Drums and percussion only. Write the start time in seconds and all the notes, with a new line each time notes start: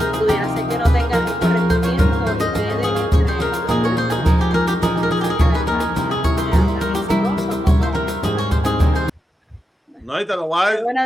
0.00 pandeiro, shaker
0.14 pandeiro, shaker
0.29 pandeiro, shaker, surdo
0.44 pandeiro, shaker
0.56 pandeiro, shaker
0.70 pandeiro, shaker
0.85 pandeiro, shaker, surdo
1.00 pandeiro, shaker
1.13 pandeiro, shaker
1.27 pandeiro, shaker
1.42 pandeiro, shaker, surdo
1.57 pandeiro, shaker
1.70 pandeiro, shaker, surdo
1.83 pandeiro, shaker
1.99 pandeiro, shaker, surdo
2.13 pandeiro, shaker
2.27 pandeiro
2.40 pandeiro, shaker
2.55 pandeiro, shaker, surdo
2.69 pandeiro, shaker
2.83 pandeiro, shaker
2.96 pandeiro, shaker
3.12 pandeiro, shaker, surdo
3.27 pandeiro, shaker
3.40 pandeiro
3.54 pandeiro, shaker
3.69 pandeiro, shaker, surdo
3.84 pandeiro, shaker
3.97 pandeiro
4.10 pandeiro, shaker
4.26 pandeiro, shaker, surdo
4.41 pandeiro, shaker
4.54 pandeiro
4.67 pandeiro, shaker
4.83 pandeiro, shaker, surdo
4.97 pandeiro, shaker
5.11 pandeiro
5.24 pandeiro, shaker
5.39 pandeiro, shaker, surdo
5.54 pandeiro, shaker
5.67 pandeiro
5.80 pandeiro, shaker
5.96 pandeiro, shaker, surdo
6.11 pandeiro, shaker
6.24 pandeiro, shaker, surdo
6.38 pandeiro, shaker
6.53 pandeiro, shaker, surdo
6.68 pandeiro, shaker
6.81 pandeiro, shaker
6.95 pandeiro, shaker
7.10 pandeiro, shaker, surdo
7.25 pandeiro, shaker
7.38 pandeiro, shaker
7.51 pandeiro, shaker
7.67 pandeiro, shaker, surdo
7.82 pandeiro, shaker
7.95 pandeiro
8.08 pandeiro, shaker
8.23 pandeiro, shaker, surdo
8.39 pandeiro, shaker
8.51 pandeiro, shaker, surdo
8.65 pandeiro, shaker
8.80 pandeiro, shaker, surdo
8.95 pandeiro, shaker